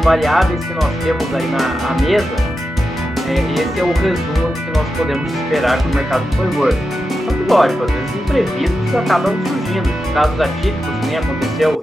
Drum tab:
HH |x--x--x--x--x--x--x--x--x--x--|x--x--x--x--x--x--x--x--x--x--|x--x--x--x--x--x--------------|x--x--x--x--x--x--x--x--x--x--|
SD |---o--------------o--o--o--o--|---o--o-----------o--o--o-----|--------------------o---o-o---|---------o--o--o--o-----o-----|
T1 |------------------------------|------------------------------|------------------o-----------|------------------------------|
BD |o-----o-----o-----------------|o-----o-----o--------o--------|o-----o-----o---------------o-|o-----o-----o--------o--------|

HH |x--x--x--x--x--x--x--x--x--x--|x--x--x--x--x--x--x--x--x--x--|
SD |---------------o--o-----o--o--|---------o--------o-----o--o--|
T1 |------------------------------|------------------------------|
BD |o-----o-----o-----------------|o-----o-----o--------o--------|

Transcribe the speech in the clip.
variáveis que nós temos aí na mesa, é, esse é o resumo do que nós podemos esperar para o mercado do boi gordo. Só que, lógico, às vezes imprevistos acabam surgindo, de casos atípicos que nem aconteceu